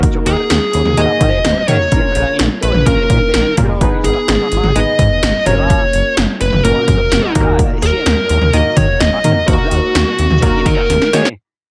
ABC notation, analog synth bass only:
X:1
M:4/4
L:1/16
Q:1/4=127
K:D#phr
V:1 name="Analog synth bass" clef=bass
z2 D,, z D,, z D,, D,, D,, z D, z D,, z D, z | A,,, z A,,, z A,,, z A,,, A,,, A,,, z A,, z A,,, z A,, z | G,,, z G,,, z G,,, z G,,, G,,, G,,, z G,, z G,,, z F,,,2- | F,,, z F,,, z F,,, z F,,, F,,, F,,, z F,, z F,,, z D,,2- |
D,, z D,, z D,, z D,, D,, D,, z D, z D,, z D, z | D,, z D,, z D,, z D,, D,, D,, z D, z D,, z D, z |]